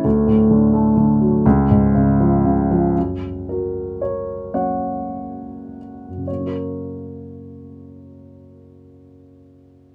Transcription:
Already playing: G4 C#5
0.04 D2
0.27 A2
0.51 D3
0.73 A3
0.97 D3
1.21 F#3
1.46 C#2
1.70 G#2
1.95 C#3
2.20 F3
2.45 C#3
2.71 F3
2.97 F#2
3.49 F#4 A#4
4.01 A#4 C#5
4.53 F#3 A#3 C#4 C#5 F#5
6.09 F#2
6.17 C#3
6.24 F#3 C#5
6.32 A#3
6.40 C#4
6.47 A#4

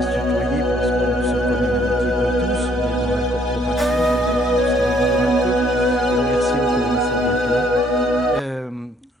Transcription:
Already playing: B1 B3 F#4 B4 C#5 D#5 F#5 G#5
0.59 B4 C#5
3.79 D#5
4.58 C#5
5.38 C#5
5.42 B4
6.18 G#4
6.95 B4
7.77 D5
7.91 D#5

